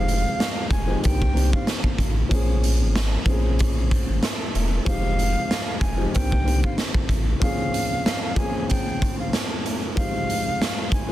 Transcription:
0.00 0.26 F1 loud
0.00 0.79 F3 medium
0.00 0.79 G#3 medium
0.00 0.80 C4 medium
0.00 0.80 D#4 medium
0.00 0.80 G4 loud
0.00 0.67 F5 loud
0.08 closed hi-hat medium
0.40 snare loud
0.40 snare medium
0.40 closed hi-hat medium
0.71 0.96 F1 medium
0.71 1.00 G#5 medium
0.71 kick medium
0.71 closed hi-hat medium
0.87 1.02 F3 medium
0.87 1.03 G#3 medium
0.87 1.02 C4 medium
0.87 1.03 D#4 medium
0.87 1.03 G4 loud
1.02 1.54 C2 loud
1.02 1.24 D#3 medium
1.02 1.24 A#3 medium
1.02 1.25 C4 medium
1.02 1.25 D4 medium
1.02 1.26 G4 loud
1.02 1.50 G5 medium
1.02 kick medium
1.02 closed hi-hat medium
1.22 kick loud
1.33 1.93 D#3 medium
1.33 1.94 A#3 medium
1.33 1.94 C4 medium
1.33 1.94 D4 medium
1.33 1.95 G4 loud
1.37 closed hi-hat medium
1.53 1.66 F5 medium
1.53 kick medium
1.67 snare loud
1.67 snare medium
1.67 closed hi-hat medium
1.84 kick medium
1.98 2.24 A1 medium
1.98 kick medium
1.98 closed hi-hat medium
2.29 2.83 A#1 loud
2.29 3.19 F3 medium
2.29 3.20 A#3 medium
2.29 3.20 C4 medium
2.29 3.20 C#4 medium
2.29 3.21 G#4 loud
2.29 kick loud
2.29 closed hi-hat medium
2.64 closed hi-hat medium
2.82 3.17 G#1 medium
2.96 snare loud
2.96 closed hi-hat medium
3.26 4.04 A#1 medium
3.26 4.75 F3 medium
3.26 4.75 A#3 medium
3.26 4.75 C4 medium
3.26 4.76 C#4 medium
3.26 4.76 G#4 loud
3.26 kick medium
3.26 closed hi-hat medium
3.59 kick medium
3.59 closed hi-hat medium
3.91 kick medium
3.91 closed hi-hat medium
4.09 4.20 G#1 medium
4.23 snare loud
4.23 snare medium
4.23 closed hi-hat medium
4.55 4.80 E1 medium
4.55 closed hi-hat medium
4.85 5.36 F1 loud
4.85 5.89 F3 medium
4.85 5.90 G#3 medium
4.85 5.90 C4 medium
4.85 5.90 D#4 medium
4.85 5.91 G4 loud
4.85 5.79 F5 loud
4.85 kick loud
4.85 closed hi-hat medium
5.19 closed hi-hat medium
5.51 snare loud
5.51 snare medium
5.51 closed hi-hat medium
5.81 6.07 F1 medium
5.81 6.10 G#5 medium
5.81 kick loud
5.81 closed hi-hat medium
5.98 6.13 F3 loud
5.98 6.13 G#3 medium
5.98 6.13 C4 medium
5.98 6.14 D#4 medium
5.98 6.14 G4 loud
6.13 6.65 C2 loud
6.13 6.35 D#3 medium
6.13 6.35 A#3 medium
6.13 6.36 C4 medium
6.13 6.36 D4 medium
6.13 6.36 G4 loud
6.13 6.61 G5 medium
6.13 kick medium
6.13 closed hi-hat medium
6.32 kick loud
6.43 7.04 D#3 medium
6.43 7.04 A#3 medium
6.43 7.05 C4 medium
6.43 7.05 D4 medium
6.43 7.05 G4 loud
6.47 closed hi-hat medium
6.64 6.77 F5 medium
6.64 kick medium
6.78 snare loud
6.78 snare medium
6.78 closed hi-hat medium
6.94 kick loud
7.09 7.34 A1 medium
7.09 kick medium
7.09 closed hi-hat medium
7.40 8.30 F3 medium
7.40 8.30 A#3 medium
7.40 8.30 C4 medium
7.40 8.31 C#4 medium
7.40 8.31 G#4 loud
7.40 8.34 F5 loud
7.40 kick loud
7.40 closed hi-hat medium
7.74 closed hi-hat medium
8.06 snare loud
8.06 snare medium
8.06 closed hi-hat medium
8.36 9.85 F3 medium
8.36 9.86 A#3 medium
8.36 9.86 C4 medium
8.36 9.86 C#4 medium
8.36 9.87 G#4 loud
8.36 8.66 G#5 medium
8.36 kick loud
8.36 closed hi-hat medium
8.68 9.16 G5 medium
8.68 kick medium
8.68 closed hi-hat medium
9.02 kick loud
9.02 closed hi-hat medium
9.19 9.32 F5 medium
9.33 snare loud
9.33 snare medium
9.33 closed hi-hat medium
9.66 closed hi-hat medium
9.96 11.00 F3 medium
9.96 11.00 G#3 medium
9.96 11.01 C4 medium
9.96 11.01 D#4 medium
9.96 11.01 G4 loud
9.96 10.89 F5 loud
9.96 kick loud
9.96 closed hi-hat medium
10.30 closed hi-hat medium
10.62 snare loud
10.62 snare medium
10.62 closed hi-hat medium
10.92 11.12 G#5 medium
10.92 kick loud
10.92 closed hi-hat medium
11.08 11.12 F3 loud

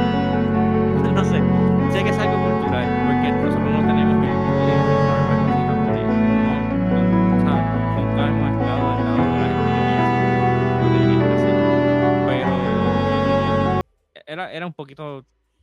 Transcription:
0.00 2.62 F#1 medium
0.00 0.90 F#2 medium
0.00 0.33 A3 medium
0.00 2.61 A3 medium
0.00 0.51 B3 loud
0.00 1.39 B3 medium
0.00 2.59 F#4 medium
0.00 2.62 C#5 medium
0.13 0.45 C#4 medium
0.33 0.65 A3 medium
0.52 0.94 A3 loud
0.52 0.86 F#4 medium
0.74 1.07 A3 medium
0.93 1.28 C#3 medium
0.93 1.81 F#3 loud
1.17 1.51 A3 medium
1.39 1.59 B3 soft
1.59 1.93 A3 medium
1.79 2.65 C#4 loud
1.79 2.14 C#4 medium
2.02 2.35 A3 soft
2.23 2.55 F#4 medium
2.44 2.64 A3 medium
2.63 5.90 F#1 medium
2.63 4.22 F#2 medium
2.63 5.84 A3 medium
2.63 3.45 B3 loud
2.63 5.85 F#4 medium
2.63 5.87 C#5 medium
2.85 3.16 A3 medium
3.03 3.23 B3 soft
3.23 3.56 A3 medium
3.43 4.25 A3 loud
3.43 3.76 D4 medium
3.65 3.97 A3 medium
3.84 4.17 F#4 medium
4.05 4.38 A3 medium
4.26 5.85 F#2 medium
4.26 5.49 C#4 loud
4.48 4.79 C#3 medium
4.67 4.87 D3 soft
4.87 5.19 A3 medium
5.07 5.40 D3 medium
5.28 5.61 A3 medium
5.47 5.91 B3 loud
5.47 5.81 F#4 medium
5.68 5.89 A3 medium
5.88 9.19 A1 medium
5.88 7.49 A2 medium
5.88 6.73 A3 loud
5.88 9.17 B3 medium
5.88 9.17 E4 medium
5.88 9.17 C#5 medium
6.09 6.41 B3 medium
6.30 6.50 C#4 medium
6.50 6.82 B3 medium
6.70 7.57 F#3 loud
6.70 7.03 C#4 medium
6.91 7.24 B3 medium
7.13 7.46 E4 medium
7.32 7.67 B3 medium
7.54 7.88 E3 medium
7.54 7.99 E3 medium
7.74 8.08 B3 medium
7.96 8.58 A3 loud
7.96 8.17 C#4 medium
8.19 8.50 B3 medium
8.39 8.71 C#4 medium
8.60 8.91 B3 medium
8.60 8.78 C#4 loud
8.77 9.00 B3 loud
8.77 9.11 E4 medium
8.98 9.18 B3 medium
8.98 9.19 C#4 loud
9.17 12.42 E1 medium
9.17 10.75 E2 medium
9.17 12.43 G3 medium
9.17 10.80 B3 loud
9.17 12.43 F#4 medium
9.17 12.42 E5 medium
9.37 9.69 G3 medium
9.58 9.77 A3 medium
9.77 10.09 G3 medium
9.98 10.30 E4 medium
10.18 10.50 G3 medium
10.40 10.71 F#4 medium
10.61 10.92 G3 medium
10.78 11.13 B2 medium
10.78 11.22 E4 loud
11.03 11.33 G3 medium
11.20 11.41 A3 medium
11.20 12.41 D4 loud
11.41 11.73 G3 medium
11.61 11.93 E4 medium
11.82 12.14 G3 medium
12.02 12.34 F#4 medium
12.23 12.42 G3 medium
12.41 13.81 F#1 medium
12.41 13.81 F#2 medium
12.41 13.81 A3 medium
12.41 13.81 C#4 loud
12.41 13.81 C#4 medium
12.41 13.81 C#5 medium
12.65 12.96 A3 medium
12.85 13.04 B3 medium
13.05 13.36 A3 medium
13.24 13.56 C#4 medium
13.47 13.77 A3 medium
13.65 13.81 F#4 medium

